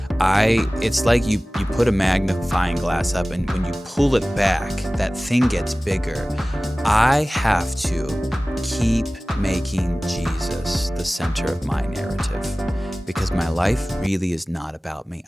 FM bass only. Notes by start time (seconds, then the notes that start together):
0.10 C2
0.34 G1
0.49 C2
0.83 C2
1.70 C2
2.04 F1
2.28 F2
2.42 F1
2.76 F1
3.39 D1
3.49 F1
3.97 G1
4.22 G2
4.36 G1
4.70 G1
5.57 D2
5.91 D2
6.15 D1
6.29 D2
6.64 D2
7.50 C2
7.84 C2
8.09 G1
8.23 C2
8.57 C2
9.44 C2
9.78 F1
10.02 F2
10.16 F1
10.51 F1
11.48 F2
11.62 C2
11.72 G1
11.96 G2
12.10 G1
12.44 G1
13.31 D2
13.65 D2
13.89 D1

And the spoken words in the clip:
I it's like you you put a magnifying glass up and when you pull it back, that thing gets bigger. I have to keep making Jesus the center of my narrative because my life really is not about me.